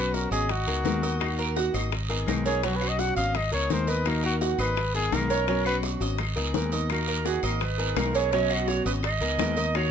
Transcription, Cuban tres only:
0, 0, Header, 1, 2, 480
1, 0, Start_track
1, 0, Tempo, 355872
1, 1629, Time_signature, 4, 2, 24, 8
1, 13364, End_track
2, 0, Start_track
2, 0, Title_t, "Cuban tres"
2, 0, Program_c, 0, 25
2, 0, Note_on_c, 0, 66, 68
2, 410, Note_off_c, 0, 66, 0
2, 431, Note_on_c, 0, 75, 75
2, 896, Note_off_c, 0, 75, 0
2, 912, Note_on_c, 0, 68, 74
2, 1377, Note_off_c, 0, 68, 0
2, 1391, Note_on_c, 0, 75, 72
2, 1856, Note_off_c, 0, 75, 0
2, 1869, Note_on_c, 0, 70, 70
2, 2103, Note_off_c, 0, 70, 0
2, 2108, Note_on_c, 0, 66, 67
2, 2342, Note_off_c, 0, 66, 0
2, 2349, Note_on_c, 0, 75, 73
2, 2816, Note_off_c, 0, 75, 0
2, 2830, Note_on_c, 0, 68, 78
2, 3296, Note_off_c, 0, 68, 0
2, 3312, Note_on_c, 0, 61, 85
2, 3540, Note_off_c, 0, 61, 0
2, 3556, Note_on_c, 0, 61, 76
2, 3787, Note_off_c, 0, 61, 0
2, 3796, Note_on_c, 0, 66, 71
2, 4260, Note_off_c, 0, 66, 0
2, 4282, Note_on_c, 0, 75, 68
2, 4743, Note_off_c, 0, 75, 0
2, 4754, Note_on_c, 0, 68, 74
2, 5219, Note_off_c, 0, 68, 0
2, 5234, Note_on_c, 0, 75, 75
2, 5699, Note_off_c, 0, 75, 0
2, 5711, Note_on_c, 0, 70, 70
2, 5945, Note_off_c, 0, 70, 0
2, 5950, Note_on_c, 0, 66, 66
2, 6184, Note_off_c, 0, 66, 0
2, 6194, Note_on_c, 0, 75, 72
2, 6659, Note_off_c, 0, 75, 0
2, 6671, Note_on_c, 0, 68, 79
2, 7137, Note_off_c, 0, 68, 0
2, 7149, Note_on_c, 0, 61, 82
2, 7375, Note_off_c, 0, 61, 0
2, 7391, Note_on_c, 0, 61, 75
2, 7624, Note_off_c, 0, 61, 0
2, 7633, Note_on_c, 0, 66, 69
2, 8098, Note_off_c, 0, 66, 0
2, 8114, Note_on_c, 0, 75, 73
2, 8578, Note_off_c, 0, 75, 0
2, 8587, Note_on_c, 0, 68, 75
2, 9054, Note_off_c, 0, 68, 0
2, 9067, Note_on_c, 0, 75, 70
2, 9301, Note_off_c, 0, 75, 0
2, 9547, Note_on_c, 0, 70, 72
2, 9781, Note_off_c, 0, 70, 0
2, 9788, Note_on_c, 0, 66, 63
2, 10022, Note_off_c, 0, 66, 0
2, 10029, Note_on_c, 0, 75, 76
2, 10495, Note_off_c, 0, 75, 0
2, 10510, Note_on_c, 0, 68, 77
2, 10975, Note_off_c, 0, 68, 0
2, 10993, Note_on_c, 0, 61, 85
2, 11217, Note_off_c, 0, 61, 0
2, 11233, Note_on_c, 0, 61, 83
2, 11464, Note_off_c, 0, 61, 0
2, 11469, Note_on_c, 0, 66, 77
2, 11934, Note_off_c, 0, 66, 0
2, 11950, Note_on_c, 0, 75, 72
2, 12415, Note_off_c, 0, 75, 0
2, 12428, Note_on_c, 0, 68, 74
2, 12893, Note_off_c, 0, 68, 0
2, 12913, Note_on_c, 0, 75, 76
2, 13364, Note_off_c, 0, 75, 0
2, 13364, End_track
0, 0, End_of_file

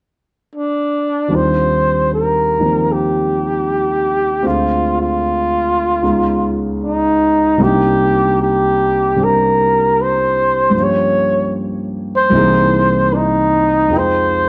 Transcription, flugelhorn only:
0, 0, Header, 1, 2, 480
1, 0, Start_track
1, 0, Key_signature, -3, "major"
1, 0, Tempo, 788436
1, 790, Time_signature, 4, 2, 24, 8
1, 8815, End_track
2, 0, Start_track
2, 0, Title_t, "Flugelhorn"
2, 0, Program_c, 0, 56
2, 336, Note_on_c, 0, 62, 66
2, 822, Note_on_c, 0, 72, 67
2, 831, Note_off_c, 0, 62, 0
2, 1287, Note_off_c, 0, 72, 0
2, 1302, Note_on_c, 0, 70, 67
2, 1778, Note_on_c, 0, 67, 66
2, 1787, Note_off_c, 0, 70, 0
2, 2722, Note_on_c, 0, 65, 71
2, 2731, Note_off_c, 0, 67, 0
2, 3044, Note_off_c, 0, 65, 0
2, 3048, Note_on_c, 0, 65, 72
2, 4024, Note_off_c, 0, 65, 0
2, 4160, Note_on_c, 0, 63, 69
2, 4641, Note_on_c, 0, 67, 75
2, 4650, Note_off_c, 0, 63, 0
2, 5111, Note_off_c, 0, 67, 0
2, 5125, Note_on_c, 0, 67, 75
2, 5623, Note_on_c, 0, 70, 74
2, 5632, Note_off_c, 0, 67, 0
2, 6097, Note_on_c, 0, 72, 80
2, 6106, Note_off_c, 0, 70, 0
2, 6594, Note_on_c, 0, 73, 78
2, 6603, Note_off_c, 0, 72, 0
2, 7046, Note_off_c, 0, 73, 0
2, 7403, Note_on_c, 0, 72, 86
2, 7992, Note_on_c, 0, 62, 53
2, 8002, Note_off_c, 0, 72, 0
2, 8014, Note_on_c, 0, 63, 70
2, 8023, Note_off_c, 0, 62, 0
2, 8509, Note_on_c, 0, 72, 82
2, 8518, Note_off_c, 0, 63, 0
2, 8815, Note_off_c, 0, 72, 0
2, 8815, End_track
0, 0, End_of_file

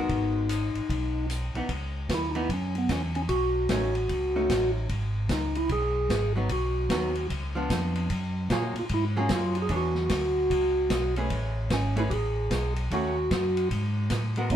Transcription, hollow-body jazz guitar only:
0, 0, Header, 1, 2, 480
1, 0, Start_track
1, 0, Tempo, 400534
1, 101, Time_signature, 4, 2, 24, 8
1, 17442, End_track
2, 0, Start_track
2, 0, Title_t, "Hollow-body jazz guitar"
2, 0, Program_c, 0, 26
2, 0, Note_on_c, 0, 56, 52
2, 0, Note_on_c, 0, 59, 55
2, 0, Note_on_c, 0, 66, 60
2, 0, Note_on_c, 0, 70, 62
2, 564, Note_off_c, 0, 56, 0
2, 567, Note_off_c, 0, 59, 0
2, 568, Note_off_c, 0, 66, 0
2, 570, Note_off_c, 0, 70, 0
2, 1864, Note_on_c, 0, 52, 45
2, 1878, Note_on_c, 0, 59, 61
2, 1886, Note_on_c, 0, 63, 52
2, 2013, Note_off_c, 0, 52, 0
2, 2019, Note_off_c, 0, 59, 0
2, 2023, Note_off_c, 0, 63, 0
2, 2817, Note_on_c, 0, 52, 62
2, 2821, Note_on_c, 0, 59, 70
2, 2824, Note_on_c, 0, 63, 72
2, 2970, Note_off_c, 0, 52, 0
2, 2972, Note_off_c, 0, 59, 0
2, 2974, Note_off_c, 0, 63, 0
2, 4429, Note_on_c, 0, 57, 55
2, 4442, Note_on_c, 0, 61, 61
2, 4451, Note_on_c, 0, 63, 62
2, 4707, Note_off_c, 0, 57, 0
2, 4713, Note_off_c, 0, 61, 0
2, 4718, Note_off_c, 0, 63, 0
2, 5222, Note_on_c, 0, 57, 51
2, 5227, Note_on_c, 0, 61, 55
2, 5227, Note_on_c, 0, 63, 54
2, 5837, Note_off_c, 0, 57, 0
2, 5840, Note_off_c, 0, 61, 0
2, 5840, Note_off_c, 0, 63, 0
2, 7618, Note_on_c, 0, 54, 55
2, 7628, Note_on_c, 0, 59, 60
2, 7641, Note_on_c, 0, 63, 66
2, 7773, Note_off_c, 0, 54, 0
2, 7777, Note_off_c, 0, 59, 0
2, 7784, Note_off_c, 0, 63, 0
2, 8274, Note_on_c, 0, 54, 52
2, 8279, Note_on_c, 0, 59, 56
2, 8287, Note_on_c, 0, 63, 56
2, 8550, Note_off_c, 0, 54, 0
2, 8553, Note_off_c, 0, 59, 0
2, 8557, Note_off_c, 0, 63, 0
2, 9052, Note_on_c, 0, 53, 67
2, 9066, Note_on_c, 0, 59, 57
2, 9070, Note_on_c, 0, 62, 71
2, 9672, Note_off_c, 0, 53, 0
2, 9679, Note_off_c, 0, 59, 0
2, 9682, Note_off_c, 0, 62, 0
2, 10196, Note_on_c, 0, 54, 52
2, 10208, Note_on_c, 0, 65, 56
2, 10210, Note_on_c, 0, 58, 52
2, 10212, Note_on_c, 0, 68, 61
2, 10471, Note_off_c, 0, 54, 0
2, 10477, Note_off_c, 0, 65, 0
2, 10478, Note_off_c, 0, 58, 0
2, 10479, Note_off_c, 0, 68, 0
2, 10983, Note_on_c, 0, 54, 59
2, 10984, Note_on_c, 0, 58, 60
2, 10990, Note_on_c, 0, 65, 61
2, 10993, Note_on_c, 0, 68, 67
2, 11597, Note_off_c, 0, 54, 0
2, 11598, Note_off_c, 0, 58, 0
2, 11601, Note_off_c, 0, 65, 0
2, 11602, Note_off_c, 0, 68, 0
2, 11622, Note_on_c, 0, 52, 51
2, 11624, Note_on_c, 0, 62, 61
2, 11634, Note_on_c, 0, 68, 53
2, 11641, Note_on_c, 0, 73, 51
2, 11903, Note_off_c, 0, 52, 0
2, 11904, Note_off_c, 0, 62, 0
2, 11909, Note_off_c, 0, 68, 0
2, 11913, Note_off_c, 0, 73, 0
2, 13391, Note_on_c, 0, 61, 56
2, 13392, Note_on_c, 0, 57, 49
2, 13401, Note_on_c, 0, 68, 53
2, 13407, Note_on_c, 0, 71, 56
2, 14000, Note_off_c, 0, 61, 0
2, 14001, Note_off_c, 0, 57, 0
2, 14005, Note_off_c, 0, 68, 0
2, 14008, Note_off_c, 0, 71, 0
2, 14336, Note_on_c, 0, 57, 57
2, 14342, Note_on_c, 0, 61, 60
2, 14352, Note_on_c, 0, 68, 65
2, 14355, Note_on_c, 0, 71, 69
2, 14489, Note_off_c, 0, 57, 0
2, 14493, Note_off_c, 0, 61, 0
2, 14497, Note_off_c, 0, 68, 0
2, 14499, Note_off_c, 0, 71, 0
2, 15481, Note_on_c, 0, 51, 60
2, 15485, Note_on_c, 0, 57, 57
2, 15488, Note_on_c, 0, 61, 68
2, 15498, Note_on_c, 0, 66, 65
2, 15751, Note_off_c, 0, 51, 0
2, 15753, Note_off_c, 0, 57, 0
2, 15755, Note_off_c, 0, 61, 0
2, 15760, Note_off_c, 0, 66, 0
2, 17225, Note_on_c, 0, 56, 55
2, 17231, Note_on_c, 0, 59, 53
2, 17237, Note_on_c, 0, 66, 55
2, 17237, Note_on_c, 0, 70, 54
2, 17373, Note_off_c, 0, 56, 0
2, 17376, Note_off_c, 0, 59, 0
2, 17379, Note_off_c, 0, 66, 0
2, 17379, Note_off_c, 0, 70, 0
2, 17442, End_track
0, 0, End_of_file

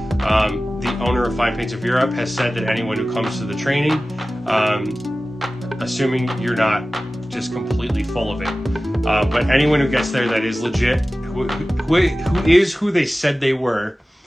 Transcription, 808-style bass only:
0, 0, Header, 1, 2, 480
1, 0, Start_track
1, 0, Key_signature, 2, "minor"
1, 0, Tempo, 379747
1, 139, Time_signature, 4, 2, 24, 8
1, 15909, End_track
2, 0, Start_track
2, 0, Title_t, "808-style bass"
2, 0, Program_c, 0, 38
2, 139, Note_on_c, 0, 28, 112
2, 369, Note_off_c, 0, 28, 0
2, 379, Note_on_c, 0, 28, 105
2, 1301, Note_off_c, 0, 28, 0
2, 1340, Note_on_c, 0, 28, 103
2, 1819, Note_on_c, 0, 26, 95
2, 1838, Note_off_c, 0, 28, 0
2, 1946, Note_on_c, 0, 28, 104
2, 1965, Note_off_c, 0, 26, 0
2, 2053, Note_off_c, 0, 28, 0
2, 9739, Note_on_c, 0, 33, 112
2, 9970, Note_off_c, 0, 33, 0
2, 9979, Note_on_c, 0, 33, 105
2, 10901, Note_off_c, 0, 33, 0
2, 10939, Note_on_c, 0, 33, 105
2, 11179, Note_on_c, 0, 45, 93
2, 11198, Note_off_c, 0, 33, 0
2, 11300, Note_off_c, 0, 45, 0
2, 11306, Note_on_c, 0, 33, 105
2, 11645, Note_off_c, 0, 33, 0
2, 11659, Note_on_c, 0, 33, 113
2, 11890, Note_off_c, 0, 33, 0
2, 11899, Note_on_c, 0, 33, 109
2, 12506, Note_on_c, 0, 31, 99
2, 12525, Note_off_c, 0, 33, 0
2, 12734, Note_off_c, 0, 31, 0
2, 13579, Note_on_c, 0, 28, 113
2, 13810, Note_off_c, 0, 28, 0
2, 13819, Note_on_c, 0, 28, 104
2, 14741, Note_off_c, 0, 28, 0
2, 14780, Note_on_c, 0, 28, 102
2, 15019, Note_on_c, 0, 26, 97
2, 15038, Note_off_c, 0, 28, 0
2, 15140, Note_off_c, 0, 26, 0
2, 15147, Note_on_c, 0, 28, 103
2, 15485, Note_off_c, 0, 28, 0
2, 15499, Note_on_c, 0, 28, 116
2, 15730, Note_off_c, 0, 28, 0
2, 15739, Note_on_c, 0, 28, 104
2, 15909, Note_off_c, 0, 28, 0
2, 15909, End_track
0, 0, End_of_file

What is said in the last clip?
Um, the owner of Fine Paints of Europe has said that anyone who comes to the training, um, assuming you're not just completely full of it, uh, but anyone who gets there that is legit, who, who, who is who they said they were,